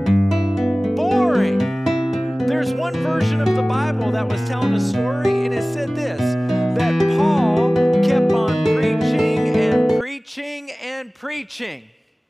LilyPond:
\new Staff \with { instrumentName = "Nylon-string guitar" } { \time 3/4 \key e \minor \tempo 4 = 110 << { r8 e'4 r4. | r8 e'4 r4. | r8 fis'4 r4 cis'8 | r8 g'4 r4 dis'8 |
\tuplet 3/2 { r8 g'4 } r2 | \tuplet 3/2 { r8 a'4 } r2 | } \\ { g,4 b8 a8 b8 g8 | c4 c'8 b8 c'8 e8 | a,4 c'8 b8 ais,8 g8 | b,4 e'8 d'8 b,8 fis8 |
\tuplet 3/2 { e4 g8 b8 g'8 b8 g8 b8 g'8 } | \tuplet 3/2 { dis4 a8 b8 a'8 b8 a8 b8 a'8 } | } >> }